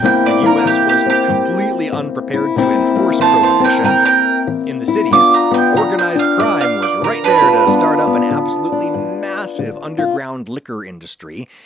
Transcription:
0.03 0.62 C3 medium
0.03 0.42 A#3 medium
0.03 1.06 C4 medium
0.03 2.32 E4 medium
0.03 0.25 G5 medium
0.26 0.46 D5 medium
0.43 2.55 A#3 medium
0.43 0.66 A#4 medium
0.65 1.25 E3 medium
0.65 0.87 G4 medium
0.89 1.09 G4 medium
1.06 2.54 C4 medium
1.06 1.71 G4 medium
1.29 1.88 G2 medium
1.93 2.52 E3 medium
2.34 2.57 E4 medium
2.56 3.15 C3 medium
2.56 2.94 A#3 soft
2.56 3.59 C4 medium
2.56 4.87 E4 medium
2.96 5.09 A#3 medium
3.20 3.79 E3 medium
3.20 3.41 C5 medium
3.20 3.42 A5 medium
3.43 3.62 C5 medium
3.43 3.63 A5 medium
3.60 5.09 C4 medium
3.64 3.83 A#4 medium
3.64 3.84 G5 medium
3.83 4.43 G2 medium
3.83 4.04 A#4 medium
3.83 4.05 G5 medium
4.05 4.37 A#4 medium
4.05 4.39 G5 medium
4.47 5.07 E3 medium
4.88 5.12 E4 medium
5.11 5.70 G2 medium
5.11 5.51 B3 medium
5.11 6.15 D4 medium
5.11 7.41 F4 medium
5.11 5.33 D6 medium
5.34 5.54 A#5 medium
5.51 7.64 B3 medium
5.51 5.75 G5 medium
5.74 6.34 D3 medium
5.74 5.97 A#5 medium
5.99 6.19 G5 medium
6.15 7.68 D4 soft
6.19 6.39 F5 medium
6.39 6.98 G2 medium
6.39 6.60 D5 medium
6.61 6.82 F5 medium
6.82 7.03 D5 medium
7.02 7.62 D3 medium
7.02 7.24 A#4 medium
7.24 9.12 D4 medium
7.24 9.13 B4 medium
7.42 7.64 F4 medium
7.67 8.26 G2 medium
7.67 8.06 B3 medium
7.67 8.72 D4 medium
7.67 9.97 F4 medium
8.07 10.18 B3 medium
8.31 8.90 D3 medium
8.72 10.18 D4 soft
8.94 9.54 G2 medium
9.59 10.18 D3 medium
9.98 10.18 F4 medium

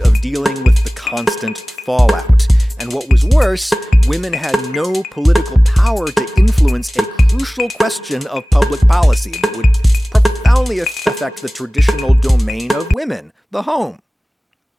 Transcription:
0.05 kick medium
0.05 closed hi-hat medium
0.15 cabasa medium
0.15 claves soft
0.35 closed hi-hat medium
0.46 cross-stick loud
0.46 closed hi-hat medium
0.56 closed hi-hat soft
0.66 kick loud
0.66 claves medium
0.76 closed hi-hat medium
0.86 closed hi-hat medium
0.97 closed hi-hat soft
1.07 claves medium
1.17 closed hi-hat medium
1.17 claves soft
1.27 cross-stick loud
1.27 closed hi-hat medium
1.38 closed hi-hat soft
1.48 claves medium
1.58 closed hi-hat medium
1.68 closed hi-hat medium
1.78 claves soft
1.99 kick medium
1.99 closed hi-hat medium
2.09 cross-stick loud
2.09 closed hi-hat medium
2.19 closed hi-hat soft
2.29 kick loud
2.40 closed hi-hat medium
2.50 kick medium
2.50 closed hi-hat medium
2.60 closed hi-hat soft
2.70 cabasa medium
2.80 closed hi-hat medium
2.80 claves soft
2.91 closed hi-hat medium
3.01 closed hi-hat soft
3.11 kick medium
3.11 claves medium
3.21 closed hi-hat medium
3.31 kick medium
3.31 closed hi-hat medium
3.42 cabasa medium
3.42 claves soft
3.62 closed hi-hat medium
3.72 cross-stick loud
3.72 closed hi-hat medium
3.82 closed hi-hat soft
3.93 kick loud
3.93 claves medium
4.03 closed hi-hat medium
4.13 closed hi-hat medium
4.23 closed hi-hat soft
4.33 claves medium
4.44 closed hi-hat soft
4.44 claves soft
4.49 closed hi-hat soft
4.54 cross-stick loud
4.54 closed hi-hat medium
4.59 closed hi-hat soft
4.64 closed hi-hat soft
4.74 claves soft
4.84 closed hi-hat medium
4.95 closed hi-hat medium
5.05 claves soft
5.25 kick medium
5.25 closed hi-hat medium
5.35 cross-stick loud
5.35 closed hi-hat medium
5.46 closed hi-hat soft
5.56 kick loud
5.66 closed hi-hat medium
5.76 kick medium
5.76 closed hi-hat medium
5.86 closed hi-hat soft
5.86 claves soft
5.97 cabasa medium
6.07 closed hi-hat medium
6.07 claves soft
6.17 cross-stick loud
6.17 closed hi-hat medium
6.27 closed hi-hat soft
6.37 kick medium
6.37 claves soft
6.48 closed hi-hat soft
6.58 kick medium
6.58 closed hi-hat medium
6.68 cabasa medium
6.68 claves soft
6.89 closed hi-hat soft
6.94 closed hi-hat soft
6.99 cross-stick loud
6.99 closed hi-hat medium
7.04 closed hi-hat soft
7.19 kick loud
7.19 closed hi-hat soft
7.19 claves medium
7.29 closed hi-hat medium
7.39 closed hi-hat medium
7.60 claves medium
7.70 closed hi-hat medium
7.70 claves soft
7.80 cross-stick loud
7.80 closed hi-hat medium
7.91 closed hi-hat soft
8.11 closed hi-hat soft
8.21 closed hi-hat medium
8.36 claves soft
8.52 kick medium
8.52 closed hi-hat medium
8.62 cross-stick loud
8.62 closed hi-hat medium
8.72 closed hi-hat soft
8.75 closed hi-hat soft
8.77 closed hi-hat soft
8.80 kick loud
8.80 closed hi-hat soft
8.93 closed hi-hat medium
9.03 kick medium
9.03 closed hi-hat medium
9.13 closed hi-hat soft
9.13 claves soft
9.23 cabasa medium
9.33 closed hi-hat medium
9.33 claves soft
9.36 claves soft
9.39 claves soft
9.41 cross-stick loud
9.41 closed hi-hat medium
9.41 claves soft
9.54 closed hi-hat soft
9.64 kick medium
9.64 claves medium
9.74 closed hi-hat soft
9.84 kick medium
9.84 closed hi-hat medium
9.87 closed hi-hat medium
9.90 closed hi-hat soft
9.92 closed hi-hat soft
9.95 closed hi-hat soft
9.95 cabasa medium
9.95 claves soft
9.97 closed hi-hat soft
10.00 closed hi-hat soft
10.02 closed hi-hat soft
10.05 closed hi-hat soft
10.15 kick medium
10.15 closed hi-hat medium
10.25 cross-stick loud
10.25 closed hi-hat medium
10.35 closed hi-hat soft
10.46 kick loud
10.46 claves medium
10.56 closed hi-hat medium
10.66 closed hi-hat medium
10.76 closed hi-hat soft
10.79 closed hi-hat soft
10.81 closed hi-hat soft
10.84 closed hi-hat soft
10.86 closed hi-hat soft
10.86 claves medium
10.89 closed hi-hat soft
10.92 closed hi-hat soft
10.94 closed hi-hat soft
10.97 closed hi-hat medium
10.97 claves soft
10.99 closed hi-hat soft
10.99 claves soft
11.02 closed hi-hat soft
11.02 claves soft
11.04 cross-stick loud
11.04 closed hi-hat soft
11.04 claves soft
11.09 closed hi-hat soft
11.12 closed hi-hat soft
11.15 closed hi-hat soft
11.15 claves soft
11.17 closed hi-hat medium
11.37 closed hi-hat medium
11.48 closed hi-hat medium
11.58 closed hi-hat soft
11.78 kick medium
11.78 claves medium
11.89 cross-stick loud
11.89 closed hi-hat medium
11.99 closed hi-hat soft
11.99 claves medium
12.09 kick medium
12.24 closed hi-hat medium
12.29 kick medium
12.29 closed hi-hat medium
12.40 closed hi-hat soft
12.50 claves soft
12.60 closed hi-hat soft
12.70 cross-stick loud
12.70 closed hi-hat medium
12.80 closed hi-hat soft
12.91 kick medium
12.91 claves medium

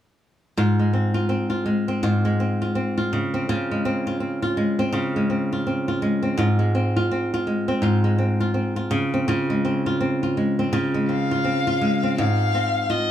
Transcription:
0.57 2.02 G#2 medium
0.57 1.14 F4 medium
0.79 1.65 G#3 soft
0.93 1.29 C4 soft
1.14 1.49 F4 medium
1.29 1.88 C4 soft
1.50 2.03 F4 soft
1.66 2.24 G#3 soft
1.88 2.40 C4 medium
2.03 3.20 G#2 medium
2.03 2.61 F4 medium
2.25 3.71 G#3 soft
2.40 2.75 C4 soft
2.62 2.97 F4 soft
2.75 3.33 C4 soft
2.98 3.49 F4 soft
3.13 3.48 C#3 medium
3.34 3.85 C4 soft
3.49 4.91 C#3 medium
3.49 4.06 F4 medium
3.71 4.57 G#3 soft
3.85 4.20 C4 soft
4.07 4.42 F4 soft
4.20 4.79 C4 soft
4.42 4.93 F4 soft
4.57 5.16 G#3 soft
4.79 5.29 C4 medium
4.92 6.46 C#3 medium
4.92 5.52 F4 medium
5.16 6.02 G#3 soft
5.30 5.66 C4 soft
5.52 5.88 F4 soft
5.67 6.22 C4 soft
5.88 6.38 F4 medium
6.02 6.59 G#3 medium
6.23 6.74 C4 soft
6.38 7.81 G#2 medium
6.38 6.96 F4 medium
6.59 7.46 G#3 soft
6.75 7.11 C4 soft
6.96 7.33 F4 medium
7.11 7.68 C4 soft
7.34 7.82 F4 medium
7.47 8.04 G#3 soft
7.68 8.18 C4 medium
7.82 8.99 G#2 medium
7.82 8.40 F4 medium
8.04 9.49 G#3 soft
8.18 8.54 C4 soft
8.40 8.76 F4 soft
8.54 9.13 C4 soft
8.76 9.28 F4 soft
8.91 9.27 C#3 medium
9.14 9.64 C4 soft
9.28 10.71 C#3 medium
9.28 9.86 F4 medium
9.50 10.37 G#3 soft
9.65 10.00 C4 soft
9.86 10.22 F4 medium
10.01 10.59 C4 soft
10.23 10.73 F4 soft
10.37 10.94 G#3 soft
10.59 11.08 C4 medium
10.73 12.26 C#3 medium
10.73 11.31 F4 medium
10.94 11.81 G#3 soft
11.09 11.44 C4 soft
11.09 12.13 F5 medium
11.31 11.67 F4 soft
11.44 12.03 C4 soft
11.67 12.89 F4 medium
11.81 13.11 G#3 medium
12.03 12.54 C4 soft
12.18 13.11 G#2 medium
12.18 12.92 F5 medium
12.54 13.11 C4 medium
12.90 13.11 F4 soft
12.90 13.11 D#5 medium

